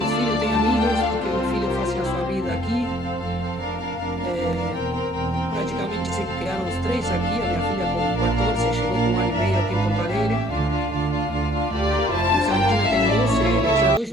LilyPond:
<<
  \new Staff \with { instrumentName = "Violin section" } { \time 3/4 \key f \major \tempo 4 = 156 d''4 a''4 g''8 f''8 | c''2~ c''8 r8 | f''8 f''8 f''8 f''8 f''8 f''8 | f''8 f''8 f''8 f''8 f''8 f''8 |
g''8 g''8 g''8 g''8 g''8 g''8 | f''8 f''8 f''8 f''8 f''8 f''8 | \key d \minor f''8 f''8 f''8 f''8 f''8 f''8 | f''8 f''8 f''8 f''8 f''8 f''8 |
e''8 e''8 eis''8 eis''8 e''8 e''8 | f''8 f''8 f''8 f''8 f''8 f''8 | d''4 a''4 g''8 f''8 | e''8 d''8 cis''4. r8 | }
  \new Staff \with { instrumentName = "Violin section" } { \time 3/4 \key f \major << { a'4 a'2 | a'4 bes'4 c''8 r8 | a'8 a'8 a'8 a'8 a'8 a'8 | bes'8 bes'8 bes'8 bes'8 bes'8 bes'8 |
bes'8 bes'8 bes'8 bes'8 bes'8 bes'8 | a'8 a'8 a'8 a'8 a'8 a'8 | \key d \minor a'8 a'8 a'8 a'8 a'8 a'8 | bes'8 bes'8 bes'8 bes'8 bes'8 bes'8 |
bes'8 bes'8 b'8 b'8 g'8 g'8 | f'8 f'8 f'8 f'8 f'8 f'8 | a'8 bes'8 c''4 bes'4 | a'2 a'8 g'8 | } \\ { f'4 f'2 | f'2 g'8 r8 | r2. | r2. |
r2. | r2. | r2. | r2. |
r2. | r2. | f'4 e'8 d'4. | cis'4 cis'8 f'8 e'4 | } >> }
  \new Staff \with { instrumentName = "Viola section" } { \time 3/4 \key f \major <a d'>4 <a d'>2 | <c' f'>4 g'8 f'8 e'8 c'8 | c'8 c'8 c'8 c'8 c'8 c'8 | d'8 d'8 d'8 d'8 d'8 d'8 |
c'8 c'8 c'8 c'8 c'8 c'8 | c'8 c'8 c'8 c'8 c'8 c'8 | \key d \minor d'8 d'8 d'8 d'8 d'8 d'8 | d'8 d'8 d'8 d'8 d'8 d'8 |
d'8 d'8 d'8 d'8 cis'8 cis'8 | d'8 d'8 d'8 d'8 d'8 d'8 | g'4 f'2 | e'4 e'4 e''4 | }
  \new Staff \with { instrumentName = "Cello section" } { \clef bass \time 3/4 \key f \major d,2. | c,2 c,8 r8 | f,4 f,4 f,4 | f,4 f,4 f,4 |
e,4 e,4 e,4 | f,4 f,4 f,4 | \key d \minor f,4 f,4 f,4 | bes,4 bes,4 bes,4 |
g,4 gis,4 a,4 | d4 d4 d4 | d,4 f,4 g,4 | a,4 bes,4 cis4 | }
  \new Staff \with { instrumentName = "Double bass section" } { \clef bass \time 3/4 \key f \major d,2. | c,2 c,8 r8 | f,,4 f,,4 f,,4 | f,,4 f,,4 f,,4 |
e,,4 e,,4 e,,4 | f,,4 f,,4 f,,4 | \key d \minor f,,4 f,,4 f,,4 | bes,,4 bes,,4 bes,,4 |
g,,4 gis,,4 a,,4 | d,4 d,4 d,4 | d,4 f,,4 g,,4 | a,,4 bes,,4 cis,4 | }
>>